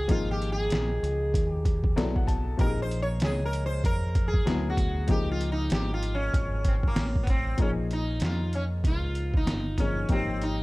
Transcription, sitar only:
Already playing: G#4
0.11 F4
0.31 G4
0.52 G#4
1.50 G4
2.61 A#4
2.82 C5
3.02 C#5
3.24 G#4
3.45 A#4
3.66 C5
3.86 A#4
4.28 G#4
4.70 F#4
5.11 G4
5.32 F4
5.52 D#4
5.73 G4
5.94 F4
6.15 C#4
6.68 C4
6.88 A#3
7.23 B3
7.30 C4
7.62 C#4
7.93 D#4
8.25 F4
8.55 C#4
8.87 F4
9.37 D#4
9.80 C#4
10.12 C4
10.43 D#4

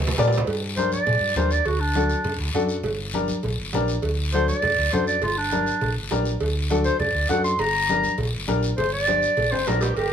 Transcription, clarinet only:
0.77 C5
0.93 D5
1.37 C5
1.52 D5
1.66 F#4
1.80 D4
4.33 C5
4.48 D5
4.93 C5
5.07 D5
5.23 F4
5.38 D4
6.85 C5
6.99 D5
7.29 F#5
7.44 C6
7.60 A#5
8.77 C5
8.93 D5
9.52 C5
9.67 A#4
9.81 G4
9.96 A#4

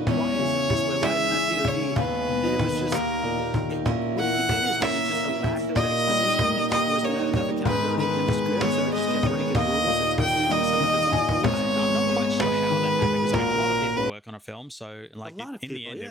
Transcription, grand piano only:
0.06 E2
0.38 C#3
0.70 E3
1.02 G#3
1.33 E3
1.65 C#3
1.97 D#2
2.29 B2
2.60 D#3
2.92 D#2
3.23 A#2
3.54 D#3
3.86 A#2
4.18 E3
4.49 A#3
4.81 C#4
5.13 A#3
5.44 E3
5.75 A#2
6.07 G3
6.39 A#3
6.71 G4
7.03 A#3
7.33 G3
7.66 G#2
7.98 D#3
8.29 G#3
8.60 B3
8.93 G#3
9.23 D#3
9.55 D#2
9.86 A#2
10.18 D#3
10.49 G3
10.80 D#3 D#5
11.12 A#2 G#5
11.44 G#1 G#2
11.76 G#3
12.06 B3
12.38 G#3
12.70 D#3
13.01 G#3
13.33 A#1 A#2
13.96 C#4

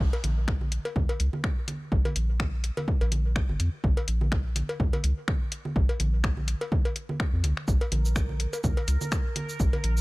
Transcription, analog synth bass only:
0.24 A#1
0.96 D#2
1.20 C#2
1.92 A#1
2.16 A#1
3.01 A#1
3.49 G#1
3.60 F2
3.84 A#1
4.08 A#1
4.80 D#2
5.04 C#2
5.76 A#1
6.00 A#1
7.33 F2
7.44 C#2
7.68 A#1
7.92 A#1
8.64 D#2
8.88 C#2
9.60 A#1
9.84 A#1

